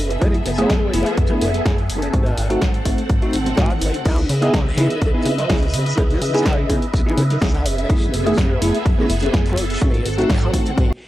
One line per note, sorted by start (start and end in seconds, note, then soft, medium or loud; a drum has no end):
0.00 0.17 F#1 medium
0.00 2.12 B3 medium
0.00 2.12 G#4 medium
0.00 4.02 A4 medium
0.00 2.12 E5 medium
0.10 closed hi-hat soft
0.21 0.42 F#2 loud
0.21 0.36 A3 medium
0.21 0.36 B3 medium
0.21 0.36 E4 medium
0.21 0.36 G#4 medium
0.21 kick loud
0.21 closed hi-hat medium
0.34 closed hi-hat soft
0.45 0.65 F#1 medium
0.45 open hi-hat medium
0.58 0.71 A3 loud
0.58 0.71 B3 medium
0.58 0.71 E4 medium
0.58 0.72 G#4 loud
0.58 closed hi-hat medium
0.70 0.89 F#2 medium
0.70 kick loud
0.70 snare loud
0.70 closed hi-hat medium
0.93 1.04 F#1 medium
0.93 1.08 A3 medium
0.93 1.08 B3 medium
0.93 1.08 E4 medium
0.93 1.08 G#4 medium
0.93 open hi-hat medium
1.06 closed hi-hat medium
1.17 1.28 F#2 medium
1.17 kick loud
1.17 closed hi-hat medium
1.30 1.43 A3 medium
1.30 1.43 B3 medium
1.30 1.43 E4 medium
1.30 1.44 G#4 medium
1.41 1.61 F#1 medium
1.41 open hi-hat loud
1.54 snare soft
1.54 closed hi-hat medium
1.65 1.91 F#2 loud
1.65 1.74 A3 medium
1.65 1.75 B3 medium
1.65 1.75 E4 medium
1.65 1.75 G#4 loud
1.65 kick loud
1.65 snare loud
1.65 closed hi-hat medium
1.78 closed hi-hat soft
1.89 2.09 F#1 medium
1.89 open hi-hat loud
2.02 closed hi-hat medium
2.13 2.33 G#2 loud
2.13 2.28 A3 medium
2.13 2.28 C4 medium
2.13 4.04 C4 medium
2.13 2.28 D#4 medium
2.13 2.28 F#4 medium
2.13 4.04 F#5 medium
2.13 kick loud
2.13 closed hi-hat medium
2.26 closed hi-hat soft
2.37 2.57 G#1 medium
2.37 open hi-hat loud
2.50 2.63 A3 loud
2.50 2.63 C4 medium
2.50 2.63 D#4 medium
2.50 2.64 F#4 loud
2.50 closed hi-hat medium
2.62 2.81 G#2 medium
2.62 kick loud
2.62 snare loud
2.62 closed hi-hat medium
2.74 closed hi-hat soft
2.85 2.96 G#1 medium
2.85 3.00 A3 medium
2.85 3.00 C4 medium
2.85 3.00 D#4 medium
2.85 3.00 F#4 medium
2.85 kick medium
2.85 open hi-hat medium
2.98 closed hi-hat medium
3.09 3.20 G#2 medium
3.09 kick loud
3.09 closed hi-hat medium
3.22 3.35 A3 medium
3.22 3.35 C4 medium
3.22 3.35 D#4 medium
3.22 3.36 F#4 medium
3.22 closed hi-hat soft
3.33 3.53 G#1 medium
3.33 open hi-hat loud
3.46 snare soft
3.46 closed hi-hat medium
3.57 3.68 G#2 loud
3.57 3.66 A3 medium
3.57 3.67 C4 medium
3.57 3.67 D#4 medium
3.57 3.67 F#4 medium
3.57 kick loud
3.57 snare loud
3.57 closed hi-hat medium
3.70 closed hi-hat soft
3.81 3.92 G#1 medium
3.81 open hi-hat loud
3.94 closed hi-hat medium
4.05 4.25 C#2 medium
4.05 4.20 B3 medium
4.05 4.20 D#4 medium
4.05 4.20 E4 medium
4.05 4.20 G#4 medium
4.05 7.62 B4 medium
4.05 7.62 D#5 medium
4.05 9.78 E5 medium
4.05 kick loud
4.05 closed hi-hat medium
4.05 crash medium
4.18 closed hi-hat soft
4.29 4.49 C#3 medium
4.29 open hi-hat loud
4.42 4.55 B3 loud
4.42 4.55 D#4 medium
4.42 4.55 E4 medium
4.42 4.56 G#4 loud
4.42 closed hi-hat medium
4.54 4.74 C#2 medium
4.54 kick loud
4.54 snare loud
4.54 closed hi-hat medium
4.77 4.88 C#3 medium
4.77 4.92 B3 medium
4.77 4.92 D#4 medium
4.77 4.92 E4 medium
4.77 4.92 G#4 medium
4.77 open hi-hat loud
4.90 closed hi-hat medium
5.02 5.12 C#2 loud
5.02 kick loud
5.02 closed hi-hat medium
5.14 5.27 B3 medium
5.14 5.27 D#4 medium
5.14 5.27 E4 medium
5.14 5.28 G#4 medium
5.25 5.46 C#3 medium
5.25 open hi-hat loud
5.38 snare soft
5.38 closed hi-hat medium
5.49 5.75 C#2 loud
5.49 5.58 B3 medium
5.49 5.59 D#4 medium
5.49 5.59 E4 medium
5.49 5.59 G#4 medium
5.49 kick loud
5.49 snare loud
5.49 closed hi-hat medium
5.62 closed hi-hat soft
5.73 5.93 C#3 medium
5.73 open hi-hat loud
5.86 closed hi-hat medium
5.97 6.17 C#2 loud
5.97 6.12 B3 medium
5.97 6.12 D#4 medium
5.97 6.12 E4 medium
5.97 6.12 G#4 medium
5.97 kick loud
5.97 closed hi-hat medium
6.10 closed hi-hat soft
6.21 6.41 C#3 medium
6.21 open hi-hat loud
6.34 6.47 B3 loud
6.34 6.47 D#4 medium
6.34 6.47 E4 medium
6.34 6.48 G#4 loud
6.34 closed hi-hat soft
6.46 6.65 C#2 medium
6.46 kick loud
6.46 snare loud
6.46 closed hi-hat medium
6.69 6.80 C#3 medium
6.69 6.84 B3 medium
6.69 6.84 D#4 medium
6.69 6.84 E4 medium
6.69 6.84 G#4 medium
6.69 kick medium
6.69 open hi-hat loud
6.82 closed hi-hat medium
6.94 7.04 C#2 medium
6.94 kick loud
6.94 closed hi-hat medium
7.06 7.19 B3 medium
7.06 7.19 D#4 medium
7.06 7.19 E4 medium
7.06 7.20 G#4 medium
7.17 7.37 C#3 medium
7.17 open hi-hat loud
7.30 snare soft
7.30 closed hi-hat medium
7.41 7.67 C#2 loud
7.41 7.51 B3 medium
7.41 7.51 D#4 medium
7.41 7.51 E4 medium
7.41 7.51 G#4 loud
7.41 kick loud
7.41 snare loud
7.41 closed hi-hat medium
7.54 closed hi-hat soft
7.65 7.85 F#1 loud
7.65 9.79 B3 medium
7.65 9.80 G#4 medium
7.65 10.93 A4 medium
7.65 open hi-hat loud
7.78 closed hi-hat medium
7.89 8.10 F#2 medium
7.89 8.04 A3 medium
7.89 8.04 B3 medium
7.89 8.04 E4 medium
7.89 8.04 G#4 medium
7.89 kick loud
7.89 closed hi-hat medium
8.02 closed hi-hat soft
8.14 8.34 F#1 medium
8.14 open hi-hat loud
8.26 8.39 A3 loud
8.26 8.39 B3 medium
8.26 8.39 E4 medium
8.26 8.40 G#4 loud
8.26 closed hi-hat soft
8.38 8.58 F#2 medium
8.38 kick loud
8.38 snare loud
8.38 closed hi-hat medium
8.61 8.72 F#1 medium
8.61 8.76 A3 medium
8.61 8.76 B3 medium
8.61 8.76 E4 medium
8.61 8.76 G#4 medium
8.61 open hi-hat loud
8.75 closed hi-hat medium
8.86 8.96 F#2 medium
8.86 kick loud
8.86 closed hi-hat medium
8.98 9.11 A3 medium
8.98 9.11 B3 medium
8.98 9.11 E4 medium
8.98 9.12 G#4 medium
9.10 9.29 F#1 medium
9.10 open hi-hat loud
9.22 snare soft
9.22 closed hi-hat soft
9.33 9.59 F#2 loud
9.33 9.42 A3 medium
9.33 9.43 B3 medium
9.33 9.43 E4 medium
9.33 9.43 G#4 loud
9.33 kick loud
9.33 snare loud
9.33 closed hi-hat medium
9.46 closed hi-hat soft
9.57 9.77 F#1 medium
9.57 open hi-hat loud
9.70 closed hi-hat medium
9.81 10.01 G#2 medium
9.81 9.96 A3 medium
9.81 10.93 C4 medium
9.81 9.96 C4 medium
9.81 9.96 D#4 medium
9.81 9.96 F#4 medium
9.81 10.93 F#5 medium
9.81 kick loud
9.81 closed hi-hat medium
9.94 closed hi-hat soft
10.05 10.25 G#1 medium
10.05 open hi-hat loud
10.18 10.31 A3 loud
10.18 10.31 C4 medium
10.18 10.31 D#4 medium
10.18 10.32 F#4 loud
10.18 closed hi-hat soft
10.30 10.49 G#2 medium
10.30 kick loud
10.30 snare loud
10.30 closed hi-hat medium
10.53 10.64 G#1 medium
10.53 10.68 A3 medium
10.53 10.68 C4 medium
10.53 10.68 D#4 medium
10.53 10.68 F#4 medium
10.53 kick medium
10.53 open hi-hat loud
10.66 closed hi-hat medium
10.78 10.88 G#2 medium
10.78 kick loud
10.78 closed hi-hat medium